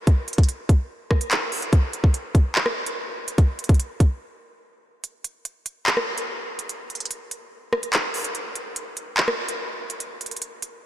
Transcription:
0.07 kick loud
0.07 closed hi-hat medium
0.28 closed hi-hat soft
0.33 closed hi-hat medium
0.38 kick loud
0.38 closed hi-hat medium
0.43 closed hi-hat medium
0.49 closed hi-hat loud
0.69 kick medium
0.69 closed hi-hat medium
1.11 kick loud
1.11 cross-stick loud
1.21 closed hi-hat medium
1.31 clap loud
1.31 closed hi-hat medium
1.52 open hi-hat medium
1.62 closed hi-hat medium
1.73 kick loud
1.73 closed hi-hat medium
1.93 closed hi-hat medium
2.04 kick loud
2.14 closed hi-hat medium
2.35 kick medium
2.35 closed hi-hat medium
2.55 clap loud
2.66 cross-stick medium
2.86 closed hi-hat medium
3.28 closed hi-hat medium
3.38 kick loud
3.38 closed hi-hat medium
3.59 closed hi-hat medium
3.64 closed hi-hat medium
3.69 kick loud
3.69 closed hi-hat medium
3.74 closed hi-hat medium
3.80 closed hi-hat medium
4.00 kick medium
4.00 closed hi-hat medium
5.04 closed hi-hat medium
5.24 closed hi-hat medium
5.45 closed hi-hat medium
5.66 closed hi-hat medium
5.87 clap loud
5.97 cross-stick medium
6.18 closed hi-hat medium
6.59 closed hi-hat medium
6.69 closed hi-hat medium
6.90 closed hi-hat soft
6.95 closed hi-hat medium
7.00 closed hi-hat medium
7.05 closed hi-hat medium
7.11 closed hi-hat medium
7.31 closed hi-hat medium
7.73 cross-stick loud
7.83 closed hi-hat medium
7.93 clap loud
7.93 closed hi-hat medium
8.14 open hi-hat medium
8.24 closed hi-hat medium
8.35 closed hi-hat medium
8.55 closed hi-hat medium
8.76 closed hi-hat medium
8.97 closed hi-hat medium
9.17 clap loud
9.28 cross-stick medium
9.49 closed hi-hat medium
9.90 closed hi-hat medium
10.00 closed hi-hat medium
10.21 closed hi-hat medium
10.26 closed hi-hat medium
10.31 closed hi-hat medium
10.37 closed hi-hat medium
10.42 closed hi-hat medium
10.62 closed hi-hat medium

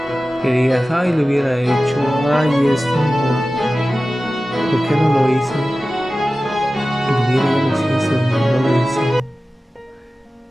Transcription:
0.00 0.68 B3 soft
0.00 0.68 E4 soft
0.00 0.70 E4 medium
0.00 1.18 B4 medium
0.00 0.70 E5 medium
0.07 0.36 B2 soft
0.07 0.15 B2 soft
0.07 0.40 E4 soft
0.39 0.48 B2 soft
0.39 0.69 B2 soft
0.39 0.70 F#4 soft
0.70 0.80 B2 soft
0.70 1.02 B2 soft
0.70 1.65 B3 soft
0.70 1.65 D#4 soft
0.70 1.02 F#4 soft
1.04 1.12 B2 medium
1.04 1.34 B2 soft
1.04 1.37 D#4 soft
1.37 1.45 B2 soft
1.37 1.66 B2 soft
1.37 1.69 F#4 soft
1.64 3.53 G#3 soft
1.64 3.54 B3 soft
1.64 3.55 E4 soft
1.64 1.98 G#4 medium
1.64 2.02 G#4 medium
1.69 2.53 E1 medium
1.69 2.53 E2 medium
1.69 2.51 E2 medium
1.69 1.77 B3 medium
1.69 1.99 G#5 medium
2.01 2.09 B3 medium
2.01 2.32 A4 medium
2.01 2.34 A4 medium
2.01 2.33 A5 medium
2.32 2.40 B3 medium
2.32 2.50 B4 medium
2.32 2.49 B4 medium
2.32 2.48 B5 medium
2.48 2.66 C#5 medium
2.48 2.65 C#5 medium
2.48 2.56 C#6 loud
2.64 3.48 E1 medium
2.64 3.48 E2 medium
2.64 3.46 E2 medium
2.64 2.73 B3 medium
2.64 2.98 B4 medium
2.64 2.96 B4 medium
2.64 2.96 B5 loud
2.96 3.04 B3 medium
2.96 3.60 A4 medium
2.96 3.60 A5 loud
3.28 3.36 B3 medium
3.55 4.49 A3 medium
3.55 4.50 B3 soft
3.55 4.51 D#4 soft
3.59 4.43 B1 medium
3.59 4.41 B2 medium
3.59 4.43 B2 medium
3.59 3.68 A3 medium
3.59 3.75 G#4 medium
3.59 3.75 G#5 loud
3.75 3.93 E4 medium
3.75 3.91 E4 medium
3.75 3.92 E5 medium
3.91 4.00 A3 medium
3.91 4.54 F#4 medium
3.91 4.56 F#4 medium
3.91 4.54 F#5 medium
4.24 4.32 A3 medium
4.50 5.44 G#3 medium
4.50 5.45 B3 medium
4.50 5.46 E4 medium
4.50 4.86 E4 medium
4.54 5.38 E1 medium
4.54 5.36 E2 medium
4.54 5.38 E2 medium
4.54 4.63 G#3 medium
4.54 4.86 E4 medium
4.54 4.86 E5 loud
4.86 4.95 G#3 medium
4.86 5.48 G#4 medium
4.86 5.51 G#4 medium
4.86 5.50 G#5 loud
5.18 5.26 G#3 medium
5.45 7.33 G#3 medium
5.45 7.33 C#4 medium
5.45 7.34 E4 medium
5.49 6.33 C#2 medium
5.49 6.31 C#2 medium
5.49 5.58 G#3 medium
5.49 5.81 E4 medium
5.49 5.80 E4 medium
5.49 5.81 E5 medium
5.80 5.89 G#3 medium
5.80 6.12 F#4 medium
5.80 6.13 F#5 medium
6.12 6.21 G#3 medium
6.12 6.28 G#4 medium
6.12 6.28 G#5 medium
6.28 6.44 A4 medium
6.28 6.43 A4 medium
6.28 6.45 A5 loud
6.44 7.25 C#2 medium
6.44 7.28 C#2 medium
6.44 6.52 G#3 medium
6.44 6.75 G#4 medium
6.44 6.58 G#4 medium
6.44 6.75 G#5 loud
6.75 6.84 G#3 medium
6.75 7.39 F#4 medium
6.75 7.38 F#5 loud
7.07 7.15 G#3 medium
7.35 8.28 G#3 medium
7.35 8.29 C4 medium
7.35 7.69 E4 medium
7.35 8.30 F#4 medium
7.39 8.23 G#1 medium
7.39 8.22 G#2 medium
7.39 8.20 G#2 medium
7.39 7.47 F#3 medium
7.39 7.70 E4 medium
7.39 7.71 E5 loud
7.69 7.78 F#3 medium
7.69 8.31 D#4 medium
7.69 8.10 D#4 medium
7.69 8.32 D#5 loud
8.02 8.10 F#3 medium
8.29 9.17 C#2 medium
8.29 8.41 E3 medium
8.29 9.20 G#3 medium
8.29 9.20 C#4 medium
8.29 8.65 C#4 medium
8.29 8.63 C#4 medium
8.29 9.20 E4 medium
8.29 8.65 C#5 loud
8.33 9.17 C#3 medium
8.33 9.15 C#3 medium
8.64 8.73 E3 medium
8.64 8.95 E4 medium
8.64 8.79 E4 medium
8.64 8.96 E5 loud
8.96 9.04 E3 medium
8.96 9.03 G#4 medium
8.96 9.12 G#4 medium
8.96 9.12 G#5 loud
9.11 9.20 B4 medium
9.11 9.20 B5 loud

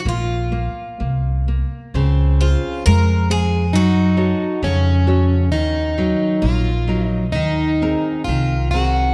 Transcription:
0.05 0.66 A#1 medium
0.05 0.51 A#3 medium
0.05 1.45 F4 medium
0.52 0.98 A#3 soft
1.00 1.61 C2 medium
1.00 1.46 A#3 soft
1.48 1.93 A#3 soft
1.94 2.54 C#2 medium
1.94 2.84 C#3 medium
1.94 3.80 C4 medium
2.41 2.85 F4 medium
2.41 3.13 G#4 soft
2.41 3.13 C5 soft
2.41 3.13 F5 medium
2.86 3.75 F2 medium
2.86 3.72 G#3 medium
2.86 3.31 A#4 loud
3.30 3.65 G#4 soft
3.30 3.75 G#4 medium
3.30 3.65 C5 soft
3.30 3.65 F5 soft
3.73 4.32 F#2 medium
3.73 4.60 F#3 medium
3.73 4.64 D#4 medium
3.73 5.04 F#4 medium
4.17 4.89 F#4 medium
4.17 4.89 A4 soft
4.17 4.89 C#5 medium
4.63 5.53 F2 medium
4.63 5.50 C#3 medium
4.63 5.51 C#4 medium
5.07 5.43 F#4 medium
5.07 5.43 A4 soft
5.07 5.44 C#5 medium
5.52 6.11 D#2 medium
5.52 6.40 D#3 medium
5.52 6.44 D#4 medium
5.98 6.69 F#3 soft
5.98 6.69 D#4 soft
5.98 6.70 A#4 medium
6.42 7.34 A#1 medium
6.42 7.30 A#3 medium
6.42 7.08 F4 medium
6.88 7.24 F#3 soft
6.88 7.24 D#4 soft
6.88 7.25 A#4 medium
7.08 7.32 D#4 medium
7.32 7.94 D#2 medium
7.32 8.24 D#3 medium
7.32 8.22 D#4 loud
7.82 8.55 C4 soft
7.82 8.56 G#4 soft
7.82 8.56 A#4 medium
8.24 9.13 C2 medium
8.24 8.71 F4 medium
8.28 9.13 D#3 medium
8.71 9.11 C4 soft
8.71 9.13 F#4 medium
8.71 9.11 G#4 soft
8.71 9.11 A#4 soft

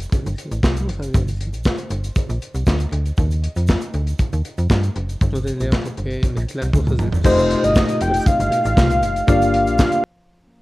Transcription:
0.00 closed hi-hat soft
0.00 shaker medium
0.12 kick loud
0.12 closed hi-hat medium
0.12 shaker medium
0.26 0.36 G1 medium
0.26 closed hi-hat soft
0.26 shaker soft
0.38 closed hi-hat medium
0.38 shaker soft
0.52 0.61 A1 medium
0.52 closed hi-hat soft
0.52 shaker medium
0.63 0.90 C2 medium
0.63 kick loud
0.63 snare loud
0.63 clap medium
0.63 shaker medium
0.77 closed hi-hat medium
0.77 shaker medium
0.89 1.09 F#1 medium
0.89 closed hi-hat medium
1.02 closed hi-hat soft
1.02 shaker soft
1.14 1.55 G1 loud
1.14 kick loud
1.14 closed hi-hat medium
1.14 shaker medium
1.28 closed hi-hat soft
1.28 shaker medium
1.41 closed hi-hat medium
1.53 1.73 A#1 medium
1.53 closed hi-hat medium
1.53 shaker soft
1.64 kick loud
1.64 snare loud
1.64 clap loud
1.64 shaker medium
1.77 closed hi-hat medium
1.77 shaker soft
1.90 2.10 G1 loud
1.90 closed hi-hat medium
1.90 shaker soft
2.04 closed hi-hat medium
2.04 shaker medium
2.15 kick loud
2.15 closed hi-hat medium
2.15 shaker medium
2.29 2.39 A#1 medium
2.29 closed hi-hat soft
2.29 shaker soft
2.42 closed hi-hat medium
2.42 shaker soft
2.54 2.64 C2 medium
2.54 closed hi-hat soft
2.54 shaker medium
2.66 2.87 D2 loud
2.66 kick loud
2.66 snare loud
2.66 clap medium
2.66 shaker medium
2.80 closed hi-hat medium
2.80 shaker medium
2.92 3.12 D2 medium
2.92 closed hi-hat medium
3.06 closed hi-hat soft
3.06 shaker soft
3.17 3.48 D#2 loud
3.17 kick loud
3.17 closed hi-hat medium
3.17 shaker medium
3.31 closed hi-hat soft
3.31 shaker medium
3.44 closed hi-hat medium
3.56 3.76 F2 medium
3.56 closed hi-hat medium
3.56 shaker soft
3.67 kick loud
3.67 snare loud
3.67 clap medium
3.67 shaker medium
3.81 closed hi-hat medium
3.81 shaker soft
3.94 4.14 D2 medium
3.94 closed hi-hat medium
3.94 shaker soft
4.07 closed hi-hat medium
4.07 shaker medium
4.19 kick loud
4.19 closed hi-hat medium
4.19 shaker medium
4.33 4.42 D#2 medium
4.33 closed hi-hat soft
4.33 shaker soft
4.45 closed hi-hat medium
4.45 shaker soft
4.58 4.68 F2 medium
4.58 closed hi-hat soft
4.58 shaker soft
4.70 4.90 G2 medium
4.70 kick loud
4.70 snare loud
4.70 clap medium
4.70 shaker medium
4.83 closed hi-hat soft
4.83 shaker medium
4.96 5.16 F#1 medium
4.96 closed hi-hat medium
5.09 closed hi-hat soft
5.09 shaker soft
5.21 5.52 G1 loud
5.21 kick loud
5.21 closed hi-hat medium
5.21 shaker medium
5.35 closed hi-hat soft
5.35 shaker medium
5.47 closed hi-hat medium
5.47 shaker medium
5.60 5.80 A#1 medium
5.60 closed hi-hat soft
5.60 shaker soft
5.72 kick loud
5.72 snare loud
5.72 clap medium
5.72 shaker medium
5.85 closed hi-hat medium
5.85 shaker soft
5.97 6.18 G1 medium
5.97 closed hi-hat medium
5.97 shaker soft
6.11 closed hi-hat soft
6.11 shaker medium
6.23 kick loud
6.23 closed hi-hat medium
6.23 shaker medium
6.37 6.46 A#1 medium
6.37 closed hi-hat soft
6.37 shaker soft
6.48 closed hi-hat medium
6.48 shaker soft
6.62 6.71 C2 medium
6.62 closed hi-hat soft
6.62 shaker medium
6.73 7.01 D2 medium
6.73 kick loud
6.73 high tom medium
6.73 shaker medium
6.87 mid tom medium
6.87 shaker medium
6.99 7.19 E1 medium
6.99 mid tom medium
6.99 shaker soft
7.12 floor tom medium
7.12 shaker soft
7.24 7.55 F1 loud
7.24 9.24 A3 medium
7.24 9.24 D#4 medium
7.24 9.24 F4 medium
7.24 9.24 G4 medium
7.24 7.65 C5 loud
7.24 9.25 D#5 medium
7.24 kick loud
7.24 crash loud
7.24 shaker medium
7.39 closed hi-hat soft
7.39 shaker medium
7.50 closed hi-hat medium
7.64 7.83 G1 medium
7.64 8.03 D#5 loud
7.64 closed hi-hat medium
7.64 shaker medium
7.75 kick loud
7.75 snare loud
7.75 clap loud
7.75 shaker medium
7.88 closed hi-hat medium
7.88 shaker medium
8.01 8.21 F1 loud
8.01 8.28 G5 loud
8.01 closed hi-hat medium
8.01 shaker medium
8.14 closed hi-hat medium
8.14 shaker medium
8.26 9.27 F5 loud
8.26 kick loud
8.26 closed hi-hat loud
8.26 shaker medium
8.40 8.49 G1 medium
8.40 closed hi-hat medium
8.40 shaker medium
8.52 closed hi-hat medium
8.52 shaker medium
8.65 8.74 A1 loud
8.65 closed hi-hat medium
8.65 shaker medium
8.77 9.03 C2 medium
8.77 kick loud
8.77 snare loud
8.77 clap loud
8.77 shaker medium
8.90 closed hi-hat medium
8.90 shaker medium
9.02 9.22 F#1 medium
9.02 closed hi-hat medium
9.02 shaker soft
9.16 closed hi-hat soft
9.16 shaker medium
9.27 9.68 G1 loud
9.27 10.04 A#3 medium
9.27 10.04 D4 medium
9.27 10.04 F4 medium
9.27 10.04 G4 medium
9.27 10.04 D5 medium
9.27 10.04 F5 loud
9.27 kick loud
9.27 closed hi-hat medium
9.27 shaker medium
9.42 closed hi-hat medium
9.42 shaker medium
9.54 closed hi-hat medium
9.67 9.87 A#1 medium
9.67 closed hi-hat medium
9.67 shaker soft
9.78 kick loud
9.78 snare loud
9.78 clap loud
9.78 shaker medium
9.92 closed hi-hat medium
9.92 shaker medium

